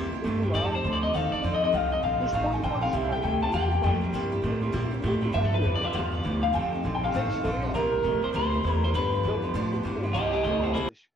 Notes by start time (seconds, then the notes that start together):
Already playing: E2 C3 G3 A#3 E4 G4
0.12 A#3 E4 G4
0.24 G2 C3 G3 A3 A#3 E4 G4
0.42 C3 G3 A#3 E4 G4
0.54 F2 C3 F3 C4 D#4 A4 D5
0.65 A4
0.73 C4 D#4 A4 C5
0.83 D2 F2 D3 F3 C4 D#4 A4
0.93 D5
1.03 F2 C3 C4 D#4 A4 D#5
1.13 D#2 F2 D#3 F3 C4 D#4 A4 F5
1.32 C4 D#4 A4 D5, muted upright bass stroke
1.43 F2 D3 F3 C4 D#4 A4
1.55 D#5
1.62 F2 C3 C4 D#4 A4 D#5
1.72 C2 F2 C3 F3 C4 D#4 A4 F5
1.92 C4 D#4 A4 D#5
2.03 A#1 F2 D3 F3 C4 D#4 A4 F5
2.21 F2 C3 C4 D#4 A4
2.32 A1 F2 D#3 F3 C4 D#4 A4 F5
2.52 C4 D#4 A4 G5
2.62 A#1 F2 D3 F3 C4 D#4 A4 G5
2.81 F2 C3 C4 D#4 A4 F5
2.93 C2 C3 G3 A#3 E4 G4 E5
3.12 A#3 E4 G4 G5
3.22 D2 C3 G3 A3 A#3 E4 G4 G5
3.41 C3 G3 A#3 E4 G4 A5
3.52 E2 C3 G3 A#3 E4 G4 G5
3.71 A#3 E4 G4
3.83 F2 C3 G3 A3 A#3 E4 G4
4.01 C3 G3 A#3 E4 G4
4.13 G2 C3 G3 A#3 E4 G4
4.32 A#3 E4 G4
4.42 A2 C3 G3 A3 A#3 E4 G4
4.61 C3 G3 A#3 E4 G4
4.72 A#2 C3 G3 A#3 E4 G4
4.91 A#3 E4 G4
5.02 A2 C3 G3 A3 A#3 E4 G4
5.21 C3 G3 A#3 E4 G4
5.32 G2 D3 F3 B3 F4 G4 E5
5.45 A4
5.51 F3 B3 F4 G4 B4
5.62 F2 G2 E3 F3 B3 F4 G4
5.75 D5
5.81 G2 D3 F3 B3 F4 G4 E5
5.93 E2 G2 D3 F3 B3 F4 G4 F5
6.12 F3 B3 F4 G4 D5
6.23 D2 G2 E3 F3 B3 F4 G4
6.42 G2 D3 F3 B3 F4 G4 F5
6.53 F2 C3 F3 C4 D#4 A4 G5
6.72 C4 D#4 A4
6.83 A#1 F2 D3 F3 C4 D#4 A4
6.95 G5
7.03 F2 C3 C4 D#4 A4 F5
7.14 A1 F2 D#3 F3 C4 D#4 A4
7.32 C4 D#4 A4, muted upright bass stroke
7.44 A#1 F2 D3 F3 C4 D#4 A4
7.62 F2 C3 C4 D#4 A4
7.74 C2 C3 G3 A#3 E4 G4 A#4
7.92 A#3 E4 G4
8.03 A#1 C3 G3 A3 A#3 E4 G4
8.22 C3 G3 A#3 E4 G4 C5, muted upright bass stroke
8.33 D2 C3 G3 A#3 E4 G4 C5
8.52 A#3 E4 G4
8.63 E2 C3 G3 A3 A#3 E4 G4
8.83 C3 G3 A#3 E4 G4 C5
8.94 G2 D3 F3 B3 D4 G4 B4
9.12 F3 B3 D4 G4
9.23 F2 G2 E3 F3 B3 D4 G4
9.42 G2 D3 F3 B3 D4 G4
9.54 G2 A2 D3 F3 B3 D4 G4
9.73 F3 B3 D4 G4
9.83 G2 E3 F3 B3 D4 G4
10.03 G2 D3 F3 B3 D4 G4
10.13 C2 C3 G3 A#3 E4 G4 D#5
10.33 A#3 E4 G4 D#5
10.43 D2 C3 G3 A3 A#3 E4 G4 D#5
10.47 G4
10.62 C3 G3 A#3 E4 G4 C5
10.74 C2 C3 G3 A#3 E4 G4 C5